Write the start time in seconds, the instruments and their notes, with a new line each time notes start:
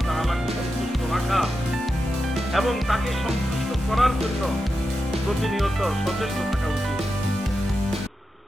Already playing: overdriven electric guitar D3 C4 F4
0.00 picked electric bass A#1, steel-string acoustic guitar A#2 D3 A#3 C4 F4, clean electric guitar D5, kick, open hi-hat
0.24 overdriven electric guitar D3, clean electric guitar F5, kick, open hi-hat
0.48 steel-string acoustic guitar D3 A#3 C4, snare, open hi-hat
0.53 steel-string acoustic guitar F4
0.61 snare
0.72 steel-string acoustic guitar A#3 C4 F4, open hi-hat
0.95 picked electric bass A#1, steel-string acoustic guitar D3 A#3 C4 F4, kick, open hi-hat
1.18 overdriven electric guitar C4, open hi-hat
1.42 picked electric bass A#1, steel-string acoustic guitar D3 A#3 C4 F4, snare, open hi-hat
1.66 picked electric bass A#1, steel-string acoustic guitar A#3 C4 F4, open hi-hat
1.73 clean electric guitar A5
1.88 picked electric bass C2, steel-string acoustic guitar C3 E3 G3 C4 E4, clean electric guitar G5, kick, open hi-hat
2.07 clean electric guitar E5
2.12 overdriven electric guitar E3, open hi-hat
2.24 clean electric guitar G5
2.34 steel-string acoustic guitar E3 G3 C4 E4, clean electric guitar E5, snare, open hi-hat
2.49 snare
2.54 steel-string acoustic guitar E4, clean electric guitar D5
2.59 steel-string acoustic guitar G3 C4, open hi-hat
2.68 clean electric guitar C5
2.81 picked electric bass C2, steel-string acoustic guitar E3 G3 C4 E4, clean electric guitar D5, kick, open hi-hat
3.01 clean electric guitar C5
3.05 overdriven electric guitar C4, open hi-hat
3.14 clean electric guitar B4
3.26 picked electric bass C2, steel-string acoustic guitar E3 G3 C4, overdriven electric guitar E4, snare, open hi-hat
3.30 steel-string acoustic guitar E4, clean electric guitar C5
3.49 picked electric bass C2, overdriven electric guitar C4, steel-string acoustic guitar E4, open hi-hat
3.53 steel-string acoustic guitar G3 C4
3.74 picked electric bass C2, steel-string acoustic guitar C3 E3 G3 C4 E4, kick, open hi-hat
3.97 overdriven electric guitar E3, kick, open hi-hat
4.20 steel-string acoustic guitar E3 G3 C4 E4, snare, open hi-hat
4.33 snare
4.43 steel-string acoustic guitar C4 E4, open hi-hat
4.47 steel-string acoustic guitar G3
4.66 picked electric bass C2, steel-string acoustic guitar E3 G3 C4 E4, kick, open hi-hat
4.89 overdriven electric guitar C4, open hi-hat
5.13 picked electric bass C2, steel-string acoustic guitar E3 G3 C4 E4, snare, open hi-hat
5.36 picked electric bass A1, steel-string acoustic guitar C4 E4, open hi-hat
5.41 steel-string acoustic guitar G3, clean electric guitar A5
5.58 picked electric bass G1, steel-string acoustic guitar G2 D3 G3, tonewheel organ G3 D4 B4, clean electric guitar G5, kick, open hi-hat, tambourine
5.63 steel-string acoustic guitar B3 D4 G4
5.76 clean electric guitar E5
5.83 overdriven electric guitar G3, open hi-hat
5.91 clean electric guitar G5
6.06 steel-string acoustic guitar G3 B3 D4 G4, clean electric guitar E5, snare, open hi-hat, tambourine
6.23 clean electric guitar D5
6.30 steel-string acoustic guitar D4 G4, open hi-hat, tambourine
6.34 steel-string acoustic guitar G3 B3, clean electric guitar D5
6.52 picked electric bass G1, steel-string acoustic guitar G3 B3, clean electric guitar D5, kick, open hi-hat, tambourine
6.56 steel-string acoustic guitar D4 G4
6.70 clean electric guitar D5
6.76 overdriven electric guitar D4, open hi-hat, tambourine
6.85 clean electric guitar B4
6.99 picked electric bass G1, steel-string acoustic guitar G3 B3 D4, overdriven electric guitar G4, clean electric guitar D5, snare, open hi-hat, tambourine
7.03 steel-string acoustic guitar G4
7.23 picked electric bass G1, steel-string acoustic guitar B3 D4 G4, open hi-hat, tambourine
7.27 steel-string acoustic guitar G3
7.46 picked electric bass G1, steel-string acoustic guitar G2 D3 G3 B3 D4 G4, kick, open hi-hat, tambourine
7.69 overdriven electric guitar G3, kick, open hi-hat
7.92 steel-string acoustic guitar G3 B3 D4 G4, snare, open hi-hat, tambourine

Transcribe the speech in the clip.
তালাকে সন্তুষ্ট রাখা এবং তাকে সন্তুষ্ট করার জন্য প্রতিনিয়ত সচেষ্ট থাকা উচিত।